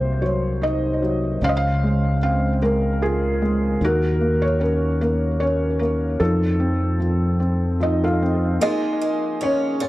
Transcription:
Already playing: C2 C3 F#3 A#3 C5
0.22 F#3 C#5
0.62 D#4 D#5
1.02 F#3
1.42 C#2 C#3 C5 F5
1.49 D#5
1.57 F5
1.83 G#3
2.23 C4 F5
2.62 G#3 A#4
3.02 F4 G#4
3.42 G#3
3.81 D#2 D#3 F#4 A#4
4.21 A#3
4.42 C#5
4.60 C#4 A#4
5.01 A#3 A#4
5.40 C#4 C#5
5.79 A#3 A#4
6.20 F2 F3 D#4 A4
6.60 C4
7.00 F3
7.40 C4
7.80 F3 D#4 D#5
8.04 F4 A4 F5
8.22 C4
8.61 G#3 A#3 D#4 F4 G#4 D#5
9.01 G#3
9.41 C#4 C#5
9.80 C#4 F4 C#5

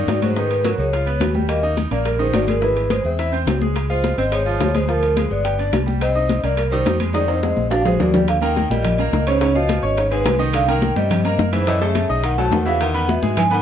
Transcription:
Already playing: D#3 A#3 D#4 D5
0.07 G#2, high bongo, low bongo, high conga, high timbale, low timbale
0.22 F#3 G#3 F#4 C5, high conga, high timbale
0.36 D#3 G#3 D#4 B4, high bongo, high conga
0.50 high bongo, high conga, high timbale
0.64 F#3 F#4 A#4, high bongo, high conga, high timbale, low timbale
0.78 C#2 G#3 C#5, high bongo, high conga
0.93 F4 F5, high bongo, high conga, high timbale
1.06 B3 B4, high conga, high timbale
1.20 D#2, high bongo, low bongo, high conga, high timbale, low timbale
1.34 G3 G4, high bongo, high conga
1.49 A#3 D#5, high bongo, high conga, high timbale
1.63 D#4 D#5, high bongo, high conga
1.77 high bongo, high conga, high timbale, low timbale
1.91 A#1 A#3 A#4 D5, high bongo, high conga, high timbale
2.05 G3 A#4, high bongo, high conga, high timbale
2.19 D#3 G#3 D#4 C5, high bongo, high conga
2.33 G#1 A#3 D5, high bongo, low bongo, high conga, high timbale, low timbale
2.47 G3 G#3 G#4 A#4, high conga, high timbale
2.61 E3 G#3 E4 B4, high bongo, high conga
2.76 high bongo, high conga, high timbale
2.90 G#3 G#4 C5, high bongo, high conga, high timbale, low timbale
3.04 E2 C4 E5, high bongo, high conga
3.19 E4 E5, high bongo, high conga, high timbale
3.32 C4 C5, high conga, high timbale
3.47 C#2, high bongo, low bongo, high conga, high timbale, low timbale
3.61 G#3 G#4, high bongo, high conga
3.76 high bongo, high conga, high timbale
3.90 G#3 F4 C5 F5, high bongo, high conga
4.04 high bongo, high conga, high timbale, low timbale
4.18 G#1 C4 C5 D#5, high bongo, high conga, high timbale
4.32 G#3 C#5, high bongo, high conga, high timbale
4.46 F3 F4, high bongo, high conga
4.60 D2, high bongo, low bongo, high conga, high timbale, low timbale
4.74 G#3 G#4 C5, high conga, high timbale
4.88 F3 F4 A#4, high bongo, high conga
5.03 high bongo, high conga, high timbale
5.17 F3 G#3 G#4, high bongo, high conga, high timbale, low timbale
5.31 G1 B3 D5, high bongo, high conga
5.44 G4 G5, high bongo, high conga, high timbale
5.58 D4 D5, high conga, high timbale
5.73 C2, high bongo, low bongo, high conga, high timbale, low timbale
5.86 G3 G4, high bongo, high conga
6.01 C4 D#5, high bongo, high conga, high timbale
6.15 D#4 D#5, high bongo, high conga
6.29 high bongo, high conga, high timbale, low timbale
6.44 C2 A#3 A#4 D5, high bongo, high conga, high timbale
6.57 G3 A#4, high bongo, high conga, high timbale
6.71 D#3 G3 D#4 C5, high bongo, high conga
6.86 F2, high bongo, low bongo, high conga, high timbale, low timbale
7.00 G#3 G#4, high conga, high timbale
7.13 D#3 G#3 D#4 D5, high bongo, high conga, high timbale
7.28 C4 D#5, high bongo, high conga, high timbale
7.43 G#3 G#4, high bongo, high conga, high timbale
7.57 A#1, high bongo, high conga
7.70 D4 D5 F5, high bongo, low timbale
7.84 G#3 G#4 C5, high bongo, low conga, low timbale
7.98 D#2 A#3 D5, low bongo, low conga, low timbale
8.14 G3 G4, low bongo, low conga, low timbale
8.28 D3 F5, high bongo, high conga, high timbale
8.41 D#3 A#3 A#4 G5 A#5, high conga, high timbale
8.56 high bongo, high conga
8.70 A#1 A#2 G3 G4 D#5 G5, high conga
8.85 high bongo, high conga, low conga, high timbale
8.98 A#3 A#4 A#5, high conga, high timbale
9.13 C#2, high bongo, low bongo, high conga
9.26 G#2 C#3 C#4 C5 C#5, high timbale
9.40 G#2 C#3 C#4 C#5, high bongo, high conga, high timbale
9.54 B2 F3 F4 D#5 F5, high bongo, high conga
9.69 high bongo, high conga, high timbale
9.82 G#1 C#4 C#5 C#6, high bongo, high conga
9.97 G#2 C#5, high bongo, high conga, high timbale
10.11 G#2 G#3 G#4 B4 G#5, high conga, high timbale
10.25 C2, high bongo, low bongo, high conga, high timbale, low timbale
10.39 D#3 D#4 D#5, high bongo
10.53 D3 F5, high bongo, high conga, high timbale
10.68 D#3 A#3 A#4 G5 A#5, high conga, high timbale
10.82 high bongo, high conga
10.96 G2 C3 G3 G4 D#5 G5, high conga
11.11 high bongo, high conga, low conga, high timbale
11.25 A#3 A#4 A#5, high conga, high timbale
11.39 F#2, high bongo, low bongo, high conga
11.53 G#2 E3 E4 C5 E5, high conga, high timbale
11.67 A2 E3 E4 D#5 E5, high bongo, high conga, high timbale
11.81 C#3 A3 A4 E5 A5, high bongo, high conga
11.95 high bongo, high conga, high timbale
12.09 B1 D#4 D#5 D#6, high bongo, high conga
12.24 D#3 F#5, high bongo, high conga, high timbale
12.38 F#3 A3 A4 A5, high conga, high timbale
12.52 E2 D#3 F#5, high bongo, low bongo, high conga, low timbale
12.65 C#3 E3 E4 E5 F5, high bongo, low timbale
12.80 D#3 F#5, high bongo, high conga, high timbale
12.94 B3 B4 B5, high conga, high timbale
13.09 B2 E5, high bongo, high conga
13.22 G#2 G#3 G#4 G#5, high conga
13.37 E3 G#5, high bongo, high conga, low conga, high timbale
13.50 D#3 B3 B4 F#5 B5, high conga, high timbale

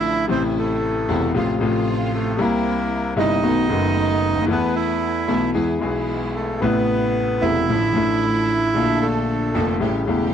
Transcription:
Already playing: A1 A2 D3 F3 A3 D4 E4
0.27 A1 A2 C3 E3 A3 C4 E4
0.58 A3
1.08 E1 E2 C3 E3 A3 C4 E4
1.34 A1 A2 C3 F3 A3 C4 F4
1.59 A1 A2 C3 F3 A3 C4 F4
2.14 A3
2.37 C2 C3 G3 A#3 C4 E4
2.41 E4
3.16 G1 G2 C3 G3 A#3 C4 D#4 E4
3.43 B1 B2 D#3 A3 B3 D#4 F#4
3.68 F#1 F#2 D#3 A3 B3 D#4
3.72 F#4
4.29 C#2
4.35 D2
4.41 D#2
4.46 E2 E3 A3 B3 E4
4.51 B3 A4
4.76 E4
5.27 B1 B2 E3 A3 B3 E4 A4
5.53 E2 E3 G#3 B3 E4 G#4
5.79 B1 B2 E3 G#3 B3 E4 G#4
6.36 A3
6.60 A1 A2 C3 A3 B3 E4
7.42 E1 E2 C3 A3 B3 C4 E4
7.69 A1 A2 D3 F3 A3 D4 E4
7.94 A1 A2 D3 F3 A3 D4 E4
8.74 A#1 A#2 D3 A3 D4 F4 A4
9.02 A3
9.54 F1 F2 D3 A3 A#3 D4 F4 A4
9.80 A1 A2 C#3 G3 A3 C#4 E4 G4
10.06 E1 E2 C#3 G3 A3 C#4 E4 G4

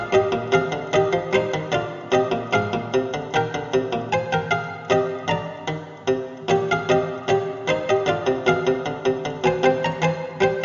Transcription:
Already playing: G#4 F5
0.12 G2 G4 D#5
0.32 A#2
0.52 C3 G#4 F5
0.72 D3
0.93 D#3 G4 D#5
1.13 F3
1.33 G3 D#4 C5
1.54 D#3
1.72 D3 F4 D5
2.12 C3 G4 D#5
2.31 A#2
2.53 G#2 G#4 F5
2.73 A#2
2.94 C3
3.14 D3
3.34 D#3 A#4 G5
3.54 D3
3.74 C3
3.93 A#2
4.13 C5 G#5
4.33 A#4 G5
4.51 G#4 F5
4.90 C3 G4 D#5
5.28 D3 D5 A#5
5.68 D#3
6.08 C3
6.48 A#2 G4 C#5
6.71 G#4 F5
6.89 C3 G4 D#5
7.28 C#3 G4 C#5
7.68 D#3 D#4 C5
7.89 G4 D#5
8.06 D3 F4 D5
8.27 C3
8.46 B2 G#4 F5
8.67 C3
8.86 D3
9.05 C3
9.25 D3
9.44 B2 C5 G#5
9.63 C3 C5 G5
9.84 C#5 A#5
10.02 E3 C5 G#5
10.41 G3 C5 G5

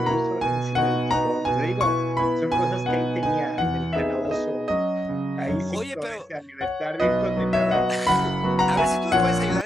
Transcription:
Already playing: B2 A#3 E4 F#4 F#5 B5
0.06 A#3 E4 F#4 A#5
0.41 B2 G#5
0.75 B3 D#4 F#4 F#5
1.11 B3 D#4 F#4 A#5
1.45 B2 G#5
1.81 B3 E4 B4 C#6
2.17 B3 E4 B4 B5
2.52 B2 G#5
2.86 B3 D#4 B4 F#5
3.23 B3 D#4 B4 G#5
3.58 E2 F#5
3.93 B3 D#4 G#4 E5
4.25 E5
4.31 B3 D#4 G#4 D#5
4.68 F#3 C#4 F#4 D#5
5.09 C#3
5.46 F#2 C#5
6.61 C#5 F#5
7.00 B1 B2 B4 D#5
7.37 F#3 B3 F#4
7.53 C#5 E5
7.71 F#3 B3 F#4 D#5 F#5
8.07 F#1 F#2 F#5 B5
8.43 F#3 B3 F#4
8.59 F#5 A#5
8.77 F#3 B3 F#4 E5 G#5
9.12 A#1 A#2 C#5 F#5
9.49 F#3 C#4 F#4

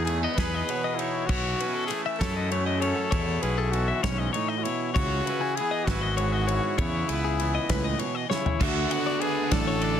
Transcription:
Already playing: E2 D#4 G#4
0.05 G#4, ride
0.09 E3 A3
0.23 B3 D#5
0.34 E2 B4, kick, ride
0.38 G#4 B4, snare
0.54 D#5
0.69 B2 B3 C#5, ride
0.84 D#5
0.95 E4 C#5, ride
1.00 D#4
1.26 B1 B2 E4 F#4 C#5, kick, crash
1.60 C#4 B4, ride
1.75 A4
1.87 E3 G#4, ride
1.91 A3
2.06 E5
2.18 F#2 E4 A4 C#5, kick, snare, ride
2.37 D#5
2.51 F#2 A3 C#5, ride
2.66 D#5
2.79 A4 C#5, ride
2.83 C#4
3.11 E2 B2 E4 C#5, kick, ride
3.41 B1 C#4 G#4 B4, ride
3.58 A4
3.72 E3 F#4, ride
3.88 E5
4.03 B1 G#2 C#4 C#5, kick, snare, ride
4.18 D#5
4.32 A2 D#4 C#5, ride
4.48 D#5
4.58 F#4
4.62 B2 E4 C#5, ride
4.93 C#2 F#4 C#5, kick, crash
4.97 C#3 E4
5.25 B4, ride
5.30 E4
5.41 G#4
5.55 G#4, ride
5.60 E3 B3
5.71 D#5
5.85 G#1 F#4 B4, kick, snare, ride
5.91 E4
6.01 D#5
6.17 G#2 B3 C#5, ride
6.32 D#5
6.47 C#5, ride
6.51 E4
6.78 E2 C#3 B3 E4 C#5, kick, ride
7.09 C#2 B3 B4, ride
7.24 G#4
7.40 E3 B3, ride
7.55 D#5
7.69 C#2 A2 B4, kick, snare, ride
7.84 D#5
7.99 B2 C#5, ride
8.15 D#5
8.30 C#3 E4 C#5, snare
8.46 floor tom
8.60 D2 D3 A3 D4 F#4 E5, kick, crash
8.91 B3 F#5, ride
9.07 D5
9.20 D4 G#4 B4, ride
9.51 A1 A2 A4 D5, kick, snare, ride
9.67 C#5
9.81 D4 D5, ride

